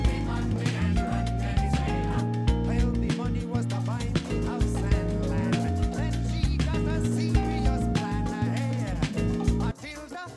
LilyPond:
<<
  \new Staff \with { instrumentName = "Tine electric piano" } { \time 4/4 \key bes \minor \tempo 4 = 99 << { aes''8 r4 f''4 g''8 aes''4~ | aes''8 r2. r8 | ees''8 des''8 f''4. r4. | g''8 f''8 aes''4. r4. | } \\ { <f bes ees' f'>2 r4 <f bes ees' aes'>4 | <f bes ees' bes'>2 r4 <f bes ees' aes'>4 | <f bes ees' aes'>2 r4 <f bes ees' aes'>4 | <f bes ees' aes'>2 r4 <f bes ees' aes'>4 | } >> }
  \new Staff \with { instrumentName = "Analog synth pad" } { \time 4/4 \key bes \minor <f bes des'>1~ | <f bes des'>1~ | <f bes des'>1~ | <f bes des'>1 | }
  \new Staff \with { instrumentName = "Fingered electric bass" } { \clef bass \time 4/4 \key bes \minor aes,,8. bes,8 f,16 r16 bes,,8. des,8 aes,,8 bes,8 | bes,,8. bes,,16 r16 aes,,16 r16 bes,8. aes,,16 r16 aes,,16 r16 bes,,8 | aes,,8. bes,8 f,16 r16 bes,,8. des,8 aes,,8 bes,8 | bes,,8. bes,,16 r16 aes,,16 r16 bes,8. aes,,16 r16 aes,,16 r16 bes,,8 | }
  \new DrumStaff \with { instrumentName = "Drums" } \drummode { \time 4/4 <hhp bd cymr>16 cymr16 hhp16 cymr16 <hhp cymr sn>16 cymr16 <hhp bd>16 cymr16 <hhp cymr>16 cymr16 <hhp bd>16 <cymr sn>16 <hhp cymr>16 cymr16 hhp16 cymr16 | <hhp bd cymr>16 <cymr sn>16 <hhp bd sn>16 cymr16 <hhp cymr sn>16 cymr16 hhp16 cymr16 <hhp cymr>16 cymr16 hhp16 <cymr sn>16 <hhp cymr>16 cymr16 <hhp bd>16 <cymr sn>16 | <hhp bd cymr>16 <cymr sn>16 <hhp sn>16 cymr16 <hhp cymr sn>16 cymr16 <hhp bd>16 cymr16 <hhp cymr>16 cymr16 <hhp bd>16 <cymr sn>16 <hhp cymr>16 cymr16 hhp16 cymr16 | <hhp bd cymr>16 <cymr sn>16 <hhp bd>16 cymr16 <hhp cymr sn>16 cymr16 hhp16 cymr16 <hhp cymr>16 cymr16 hhp16 <cymr sn>16 <hhp cymr>16 cymr16 <hhp bd>16 <cymr sn>16 | }
>>